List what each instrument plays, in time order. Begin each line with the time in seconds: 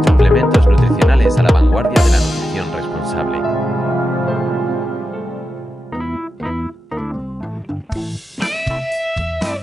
Already playing: ambient pad B2 D#3 G#3 B3 D#4
0.07 synth pluck D#4, kick
0.19 synth pluck G#4, mid tom
0.31 synth pluck G#4
0.43 synth pluck A#4
0.54 synth pluck B4, kick
0.67 synth pluck B4
0.78 mid tom
0.90 synth pluck D#4
1.02 synth pluck A#4, kick
1.14 synth pluck A#4
1.25 synth pluck B4
1.37 mid tom
1.49 synth pluck A#4, kick
1.61 synth pluck D#4
1.72 synth pluck G#5
1.85 synth pluck D#5
1.96 ambient pad C3 F3 G3 G#3 F4, synth pluck F4, kick, crash